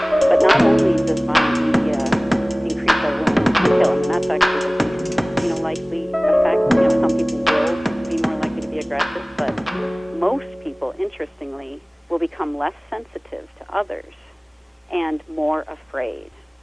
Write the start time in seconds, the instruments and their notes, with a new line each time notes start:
Already playing: synth keys F#3 F#4 A4 C#5
0.02 synth keys E5
0.12 synth keys D#5
0.21 synth keys C#5, closed hi-hat
0.40 synth keys A4, closed hi-hat
0.50 clap, closed hi-hat
0.54 synth keys C#3 B3
0.60 808-style bass C#2, synth keys E4, kick, closed hi-hat
0.65 synth keys C#5
0.79 closed hi-hat
0.98 closed hi-hat
1.07 closed hi-hat
1.17 closed hi-hat
1.36 clap, closed hi-hat
1.46 808-style bass E2
1.55 closed hi-hat
1.74 808-style bass C#2, kick, closed hi-hat
1.93 closed hi-hat
2.00 closed hi-hat
2.06 closed hi-hat
2.12 808-style bass C#2, kick, closed hi-hat
2.31 808-style bass C#2, kick, closed hi-hat
2.51 closed hi-hat
2.70 closed hi-hat
2.89 clap, closed hi-hat
3.27 808-style bass C#2, kick, closed hi-hat
3.37 808-style bass G#2, kick
3.46 808-style bass C#2, kick, closed hi-hat
3.56 synth keys F#3, clap
3.63 808-style bass F#1, synth keys F#4 A4, kick, closed hi-hat
3.71 synth keys C#5
3.84 closed hi-hat
4.04 closed hi-hat
4.13 closed hi-hat
4.23 closed hi-hat
4.42 clap, closed hi-hat
4.61 closed hi-hat
4.80 808-style bass F#1, kick, closed hi-hat
4.99 808-style bass A1, closed hi-hat
5.05 808-style bass F#1, closed hi-hat
5.12 closed hi-hat
5.18 808-style bass F#1, kick, closed hi-hat
5.37 808-style bass F#1, kick, open hi-hat
5.56 closed hi-hat
5.76 closed hi-hat
6.13 synth keys E5
6.23 synth keys D#5
6.33 synth keys C#5
6.53 synth keys A4
6.66 synth keys C#3 B3
6.71 808-style bass C#2, synth keys E4, kick, closed hi-hat
6.77 synth keys C#5
6.90 closed hi-hat
7.09 closed hi-hat
7.19 closed hi-hat
7.28 closed hi-hat
7.47 clap, closed hi-hat
7.57 808-style bass E2
7.67 closed hi-hat
7.86 808-style bass C#2, kick, closed hi-hat
8.05 closed hi-hat
8.11 closed hi-hat
8.18 closed hi-hat
8.24 808-style bass C#2, kick, closed hi-hat
8.43 808-style bass C#2, kick, closed hi-hat
8.62 closed hi-hat
8.81 closed hi-hat
9.00 clap, closed hi-hat
9.38 808-style bass C#2, kick, closed hi-hat
9.48 808-style bass G#2, kick
9.58 808-style bass C#2, kick, closed hi-hat
9.67 synth keys F#3, clap
9.75 synth keys F#4 A4
9.82 synth keys C#5
12.25 synth keys E5
12.35 synth keys D#5
12.44 synth keys C#5
12.64 synth keys A4